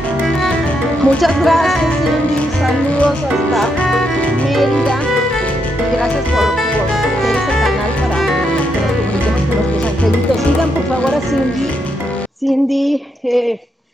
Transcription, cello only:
0, 0, Header, 1, 2, 480
1, 0, Start_track
1, 0, Key_signature, 2, "minor"
1, 0, Tempo, 310720
1, 1268, Time_signature, 4, 2, 24, 8
1, 18933, End_track
2, 0, Start_track
2, 0, Title_t, "Cello"
2, 0, Program_c, 0, 42
2, 315, Note_on_c, 0, 64, 108
2, 534, Note_off_c, 0, 64, 0
2, 566, Note_on_c, 0, 66, 117
2, 801, Note_on_c, 0, 64, 109
2, 824, Note_off_c, 0, 66, 0
2, 972, Note_on_c, 0, 62, 84
2, 995, Note_off_c, 0, 64, 0
2, 1128, Note_on_c, 0, 61, 89
2, 1151, Note_off_c, 0, 62, 0
2, 1283, Note_on_c, 0, 62, 94
2, 1306, Note_off_c, 0, 61, 0
2, 1501, Note_off_c, 0, 62, 0
2, 1510, Note_on_c, 0, 54, 77
2, 1747, Note_on_c, 0, 57, 84
2, 1770, Note_off_c, 0, 54, 0
2, 1990, Note_on_c, 0, 61, 91
2, 2013, Note_off_c, 0, 57, 0
2, 2237, Note_on_c, 0, 62, 93
2, 2260, Note_off_c, 0, 61, 0
2, 2468, Note_off_c, 0, 62, 0
2, 2477, Note_on_c, 0, 66, 115
2, 2714, Note_on_c, 0, 64, 100
2, 2737, Note_off_c, 0, 66, 0
2, 2951, Note_on_c, 0, 62, 93
2, 2975, Note_off_c, 0, 64, 0
2, 3202, Note_on_c, 0, 63, 101
2, 3226, Note_off_c, 0, 62, 0
2, 3433, Note_off_c, 0, 63, 0
2, 3443, Note_on_c, 0, 54, 78
2, 3685, Note_on_c, 0, 57, 91
2, 3709, Note_off_c, 0, 54, 0
2, 3919, Note_on_c, 0, 60, 104
2, 3942, Note_off_c, 0, 57, 0
2, 4163, Note_on_c, 0, 59, 92
2, 4186, Note_off_c, 0, 60, 0
2, 4393, Note_off_c, 0, 59, 0
2, 4402, Note_on_c, 0, 51, 88
2, 4543, Note_off_c, 0, 51, 0
2, 5359, Note_on_c, 0, 59, 92
2, 5605, Note_on_c, 0, 62, 98
2, 5628, Note_off_c, 0, 59, 0
2, 5842, Note_on_c, 0, 66, 123
2, 5865, Note_off_c, 0, 62, 0
2, 6298, Note_off_c, 0, 66, 0
2, 6307, Note_on_c, 0, 64, 97
2, 6532, Note_off_c, 0, 64, 0
2, 7275, Note_on_c, 0, 64, 91
2, 7510, Note_on_c, 0, 67, 86
2, 7533, Note_off_c, 0, 64, 0
2, 7738, Note_off_c, 0, 67, 0
2, 7747, Note_on_c, 0, 71, 117
2, 8195, Note_off_c, 0, 71, 0
2, 8235, Note_on_c, 0, 69, 93
2, 8456, Note_off_c, 0, 69, 0
2, 9201, Note_on_c, 0, 64, 58
2, 9438, Note_on_c, 0, 67, 93
2, 9461, Note_off_c, 0, 64, 0
2, 9659, Note_off_c, 0, 67, 0
2, 9669, Note_on_c, 0, 71, 125
2, 10115, Note_off_c, 0, 71, 0
2, 10148, Note_on_c, 0, 69, 109
2, 10292, Note_off_c, 0, 69, 0
2, 10626, Note_on_c, 0, 68, 110
2, 10874, Note_on_c, 0, 69, 109
2, 10897, Note_off_c, 0, 68, 0
2, 11111, Note_off_c, 0, 69, 0
2, 11121, Note_on_c, 0, 67, 110
2, 11366, Note_on_c, 0, 66, 105
2, 11389, Note_off_c, 0, 67, 0
2, 11587, Note_on_c, 0, 69, 127
2, 11610, Note_off_c, 0, 66, 0
2, 11830, Note_on_c, 0, 67, 106
2, 11853, Note_off_c, 0, 69, 0
2, 12068, Note_off_c, 0, 67, 0
2, 12080, Note_on_c, 0, 59, 59
2, 12313, Note_on_c, 0, 64, 104
2, 12336, Note_off_c, 0, 59, 0
2, 12549, Note_off_c, 0, 64, 0
2, 12556, Note_on_c, 0, 67, 111
2, 12786, Note_on_c, 0, 66, 98
2, 12809, Note_off_c, 0, 67, 0
2, 13032, Note_on_c, 0, 64, 109
2, 13056, Note_off_c, 0, 66, 0
2, 13274, Note_on_c, 0, 61, 93
2, 13297, Note_off_c, 0, 64, 0
2, 13501, Note_off_c, 0, 61, 0
2, 13510, Note_on_c, 0, 60, 100
2, 13762, Note_on_c, 0, 59, 91
2, 13785, Note_off_c, 0, 60, 0
2, 13987, Note_on_c, 0, 55, 102
2, 14010, Note_off_c, 0, 59, 0
2, 14237, Note_on_c, 0, 57, 103
2, 14260, Note_off_c, 0, 55, 0
2, 14473, Note_on_c, 0, 54, 95
2, 14496, Note_off_c, 0, 57, 0
2, 14702, Note_on_c, 0, 55, 93
2, 14725, Note_off_c, 0, 54, 0
2, 15422, Note_off_c, 0, 55, 0
2, 16631, Note_on_c, 0, 54, 81
2, 16925, Note_off_c, 0, 54, 0
2, 16941, Note_on_c, 0, 58, 92
2, 17314, Note_off_c, 0, 58, 0
2, 17355, Note_on_c, 0, 58, 84
2, 17838, Note_on_c, 0, 56, 80
2, 17861, Note_off_c, 0, 58, 0
2, 18311, Note_on_c, 0, 55, 91
2, 18334, Note_off_c, 0, 56, 0
2, 18933, Note_off_c, 0, 55, 0
2, 18933, End_track
0, 0, End_of_file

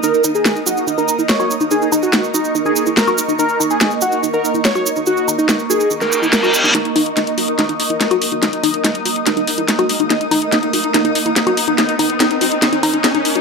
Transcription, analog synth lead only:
0, 0, Header, 1, 2, 480
1, 0, Start_track
1, 0, Tempo, 419580
1, 39, Time_signature, 4, 2, 24, 8
1, 15333, End_track
2, 0, Start_track
2, 0, Title_t, "Analog synth lead"
2, 0, Program_c, 0, 81
2, 39, Note_on_c, 0, 70, 101
2, 256, Note_off_c, 0, 70, 0
2, 399, Note_on_c, 0, 68, 89
2, 616, Note_off_c, 0, 68, 0
2, 760, Note_on_c, 0, 66, 95
2, 977, Note_off_c, 0, 66, 0
2, 1119, Note_on_c, 0, 70, 92
2, 1336, Note_off_c, 0, 70, 0
2, 1478, Note_on_c, 0, 73, 97
2, 1768, Note_off_c, 0, 73, 0
2, 1959, Note_on_c, 0, 68, 105
2, 2176, Note_off_c, 0, 68, 0
2, 2319, Note_on_c, 0, 66, 93
2, 2536, Note_off_c, 0, 66, 0
2, 2679, Note_on_c, 0, 63, 96
2, 2896, Note_off_c, 0, 63, 0
2, 3040, Note_on_c, 0, 68, 93
2, 3257, Note_off_c, 0, 68, 0
2, 3399, Note_on_c, 0, 70, 98
2, 3689, Note_off_c, 0, 70, 0
2, 3879, Note_on_c, 0, 70, 102
2, 4096, Note_off_c, 0, 70, 0
2, 4239, Note_on_c, 0, 68, 94
2, 4456, Note_off_c, 0, 68, 0
2, 4599, Note_on_c, 0, 66, 97
2, 4816, Note_off_c, 0, 66, 0
2, 4959, Note_on_c, 0, 70, 94
2, 5176, Note_off_c, 0, 70, 0
2, 5319, Note_on_c, 0, 73, 97
2, 5609, Note_off_c, 0, 73, 0
2, 5799, Note_on_c, 0, 66, 105
2, 6016, Note_off_c, 0, 66, 0
2, 6159, Note_on_c, 0, 63, 97
2, 6376, Note_off_c, 0, 63, 0
2, 6519, Note_on_c, 0, 68, 96
2, 6736, Note_off_c, 0, 68, 0
2, 6879, Note_on_c, 0, 70, 93
2, 7096, Note_off_c, 0, 70, 0
2, 7238, Note_on_c, 0, 70, 97
2, 7528, Note_off_c, 0, 70, 0
2, 15333, End_track
0, 0, End_of_file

